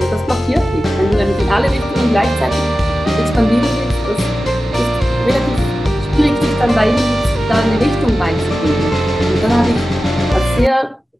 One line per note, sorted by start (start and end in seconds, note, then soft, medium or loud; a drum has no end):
0.00 0.23 F1 medium
0.00 0.29 G4 medium
0.00 0.28 A#4 medium
0.00 0.29 C5 medium
0.00 closed hi-hat medium
0.28 0.51 F1 medium
0.28 0.82 F4 medium
0.28 0.81 A4 medium
0.28 closed hi-hat medium
0.56 0.79 F1 medium
0.56 1.14 A4 medium
0.56 kick medium
0.56 closed hi-hat medium
0.84 1.07 F1 loud
0.84 1.13 D#4 medium
0.84 1.13 G4 medium
0.84 snare loud
0.84 closed hi-hat medium
1.12 1.35 F1 medium
1.12 1.41 D4 medium
1.12 1.41 F4 medium
1.12 1.41 C5 medium
1.12 kick medium
1.12 open hi-hat medium
1.39 1.86 D#2 loud
1.39 1.67 D#3 medium
1.39 1.68 G3 medium
1.39 1.68 A#3 medium
1.39 1.68 D4 medium
1.39 1.80 G4 medium
1.39 1.66 G4 medium
1.39 1.93 A#4 medium
1.39 1.80 A#4 medium
1.39 kick loud
1.39 closed hi-hat medium
1.67 1.95 A#3 soft
1.67 1.96 D4 soft
1.67 1.95 G4 medium
1.67 kick medium
1.67 closed hi-hat medium
1.82 2.22 A#4 medium
1.82 2.21 D5 medium
1.93 2.19 D#2 medium
1.93 2.23 D#3 medium
1.93 2.24 G3 medium
1.93 2.24 A#3 medium
1.93 2.24 D4 medium
1.93 2.06 A#4 medium
1.93 snare loud
1.93 closed hi-hat medium
1.97 2.22 G4 medium
2.20 2.46 D#2 medium
2.20 2.51 G4 soft
2.20 2.52 A4 medium
2.20 2.50 C5 medium
2.20 2.51 C5 medium
2.20 closed hi-hat medium
2.25 2.52 A#3 soft
2.25 2.52 D4 soft
2.48 2.74 D#2 loud
2.48 2.79 G3 medium
2.48 3.04 G4 medium
2.48 3.04 A#4 medium
2.48 3.07 D5 medium
2.48 closed hi-hat medium
2.53 2.80 A#3 medium
2.53 2.79 D4 medium
2.53 2.77 G4 medium
2.79 3.02 D#2 loud
2.79 3.06 A#3 soft
2.79 3.07 D4 soft
2.79 3.07 G4 medium
2.79 kick medium
2.79 closed hi-hat medium
3.05 3.30 D#2 loud
3.05 3.34 D#3 medium
3.05 3.35 G3 medium
3.05 3.35 A#3 medium
3.05 3.33 D4 medium
3.05 3.35 D#4 medium
3.05 3.34 G4 medium
3.05 3.33 G4 medium
3.05 3.32 D#5 loud
3.05 snare loud
3.05 closed hi-hat medium
3.33 4.04 A#1 loud
3.33 3.62 C4 soft
3.33 3.63 D4 soft
3.33 3.63 D4 medium
3.33 3.62 F4 medium
3.33 3.62 A#4 medium
3.33 4.14 D5 loud
3.33 kick medium
3.33 closed hi-hat medium
3.37 3.62 F3 soft
3.62 3.90 A#2 medium
3.62 3.91 D3 medium
3.62 3.91 F3 medium
3.62 3.91 C4 medium
3.62 3.90 D4 medium
3.62 4.03 F4 medium
3.62 4.02 A#4 medium
3.62 3.89 A#4 medium
3.62 closed hi-hat medium
3.90 4.17 F3 soft
3.90 4.17 C4 medium
3.90 4.18 D4 medium
3.90 4.18 A#4 medium
3.90 kick medium
3.90 closed hi-hat medium
4.05 4.45 A#4 medium
4.05 4.44 D5 medium
4.17 4.41 A#1 medium
4.17 4.46 A#2 medium
4.17 4.46 D3 medium
4.17 4.46 F3 medium
4.17 4.46 C4 medium
4.17 4.45 D4 loud
4.17 4.44 A#4 medium
4.17 snare loud
4.17 closed hi-hat medium
4.45 4.69 A#1 medium
4.45 4.70 F3 soft
4.45 4.72 C4 soft
4.45 4.73 D4 soft
4.45 4.75 A4 medium
4.45 4.74 A#4 medium
4.45 4.59 C5 medium
4.45 4.74 C5 medium
4.45 closed hi-hat medium
4.72 4.97 A#1 medium
4.72 5.01 F3 medium
4.72 5.01 C4 medium
4.72 5.00 D4 medium
4.72 5.27 F4 medium
4.72 5.27 A#4 medium
4.72 4.99 A#4 medium
4.72 5.02 D5 loud
4.72 closed hi-hat medium
5.00 5.25 A#1 medium
5.00 5.28 F3 soft
5.00 5.29 C4 soft
5.00 5.30 D4 medium
5.00 5.29 A#4 medium
5.00 5.57 C5 loud
5.00 kick medium
5.00 closed hi-hat medium
5.29 5.53 A#1 loud
5.29 5.57 A#2 medium
5.29 5.58 D3 medium
5.29 5.58 F3 medium
5.29 5.58 C4 medium
5.29 5.57 D4 medium
5.29 5.58 D4 medium
5.29 5.58 G4 medium
5.29 5.55 A#4 medium
5.29 snare loud
5.29 closed hi-hat medium
5.57 5.81 A#1 medium
5.57 5.85 F3 soft
5.57 5.86 C4 soft
5.57 5.86 D4 soft
5.57 5.86 D4 medium
5.57 5.86 F4 medium
5.57 5.85 A#4 medium
5.57 kick medium
5.57 closed hi-hat medium
5.85 6.32 G1 loud
5.85 6.13 G2 medium
5.85 6.13 D3 medium
5.85 6.14 F3 medium
5.85 6.14 A#3 medium
5.85 6.13 D4 medium
5.85 5.98 G4 medium
5.85 6.26 G4 medium
5.85 6.11 G4 medium
5.85 6.25 A#4 loud
5.85 kick loud
5.85 closed hi-hat medium
6.12 6.41 F3 soft
6.12 6.41 A#3 soft
6.12 6.42 D4 medium
6.12 6.41 G4 medium
6.12 6.70 A#4 loud
6.12 kick medium
6.12 closed hi-hat medium
6.27 6.68 A#4 medium
6.27 6.67 D5 medium
6.41 6.64 G1 medium
6.41 6.69 G2 medium
6.41 6.70 D3 medium
6.41 6.70 F3 medium
6.41 6.70 A#3 medium
6.41 6.69 D4 medium
6.41 6.68 G4 medium
6.41 snare loud
6.41 closed hi-hat loud
6.68 6.92 G1 medium
6.68 6.96 A#3 soft
6.68 6.98 D4 medium
6.68 6.97 G4 medium
6.68 6.98 A4 soft
6.68 6.97 C5 medium
6.68 7.38 D5 loud
6.68 closed hi-hat medium
6.72 6.95 F3 soft
6.96 7.20 G1 loud
6.96 7.24 F3 medium
6.96 7.25 A#3 medium
6.96 7.25 D4 medium
6.96 7.50 G4 medium
6.96 7.23 G4 medium
6.96 7.50 A#4 medium
6.96 closed hi-hat medium
7.24 7.48 G1 medium
7.24 7.53 F3 soft
7.24 7.53 A#3 medium
7.24 7.53 D4 soft
7.24 7.53 G4 medium
7.24 kick medium
7.24 closed hi-hat medium
7.36 7.80 A#4 loud
7.53 7.76 G1 medium
7.53 7.81 G2 medium
7.53 7.81 D3 medium
7.53 7.81 F3 medium
7.53 7.81 A#3 medium
7.53 7.81 D4 medium
7.53 7.80 D4 medium
7.53 7.80 G4 medium
7.53 7.79 G4 medium
7.53 snare loud
7.53 closed hi-hat medium
7.78 8.03 G1 loud
7.78 8.09 D4 medium
7.78 8.08 F4 medium
7.78 8.06 G4 medium
7.78 8.08 G4 medium
7.78 closed hi-hat medium
7.82 8.07 F3 soft
7.82 8.09 A#3 soft
8.06 8.54 F1 loud
8.06 8.36 F3 medium
8.06 8.37 C4 medium
8.06 8.36 D#4 medium
8.06 8.48 F4 medium
8.06 9.98 A4 medium
8.06 8.48 A4 loud
8.06 kick loud
8.06 snare medium
8.10 8.34 A4 loud
8.23 snare soft
8.36 8.64 C4 soft
8.36 8.65 D#4 medium
8.36 8.64 A4 medium
8.36 snare medium
8.50 8.90 A#3 medium
8.50 8.90 D5 medium
8.50 snare medium
8.64 8.87 F1 medium
8.64 8.92 F3 medium
8.64 8.93 C4 medium
8.64 8.93 D#4 medium
8.64 8.91 A4 medium
8.64 snare medium
8.79 snare medium
8.92 9.15 F1 medium
8.92 9.19 C4 medium
8.92 9.20 D#4 medium
8.92 9.20 A4 medium
8.92 9.19 A4 medium
8.92 9.20 C5 medium
8.92 snare medium
9.07 snare medium
9.19 9.42 F1 loud
9.19 9.48 F3 medium
9.19 9.48 C4 medium
9.19 9.49 D#4 medium
9.19 9.73 F4 medium
9.19 9.72 A4 medium
9.19 9.47 A4 medium
9.19 snare medium
9.35 snare medium
9.48 9.71 F1 loud
9.48 9.75 C4 medium
9.48 9.76 D#4 medium
9.48 9.76 A4 medium
9.48 snare medium
9.62 snare medium
9.75 9.99 F1 loud
9.75 10.04 F3 medium
9.75 10.04 C4 medium
9.75 10.04 D#4 medium
9.75 10.04 D#4 loud
9.75 10.04 G4 medium
9.75 10.01 A4 medium
9.75 snare medium
9.90 snare medium
10.02 10.27 F1 medium
10.02 10.33 C4 soft
10.02 10.32 D4 medium
10.02 10.32 D#4 medium
10.02 10.32 F4 medium
10.02 10.31 A4 medium
10.02 snare medium
10.18 snare medium
10.31 10.55 A#1 loud
10.31 10.67 D3 medium
10.31 10.67 A#3 medium
10.31 10.67 C4 medium
10.31 10.67 F4 medium
10.31 10.67 C5 loud
10.31 10.61 D5 loud
10.31 kick loud
10.31 crash loud
10.59 10.67 A#4 loud
10.59 kick medium
10.59 ride medium